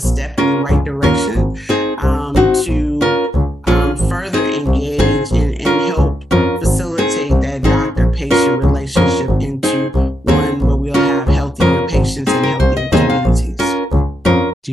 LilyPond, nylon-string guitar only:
\new Staff \with { instrumentName = "Nylon-string guitar" } { \time 4/4 \key bes \minor \tempo 4 = 182 r4 <des' f' bes'>8 r4. <des' f' bes'>8 r8 | r4 <c' ees' aes'>8 r4. <c' ees' ges'>8 r8 | r4 <des' f' bes'>8 r4. <des' f' aes'>8 r8 | r4 <c' ees' aes'>8 r4. <c' ees' aes'>8 r8 |
r4 <des' f' bes'>8 r4. <des' f' bes'>8 r8 | r4 <c' ees' aes'>8 r4. <c' ees' aes'>8 r8 | r4 <des' f' bes'>8 r4. <des' f' bes'>8 r8 | r4 <c' ees' aes'>8 r4. <c' ees' aes'>8 r8 |
r4 <des' f' bes'>8 r4. <des' f' bes'>8 r8 | r4 <c' ees' aes'>8 bes'8 c''8 ees''8 <c' ees' aes' ees''>8 f''8 | r4 <des' f' bes'>8 r4. <des' f' bes'>8 r8 | }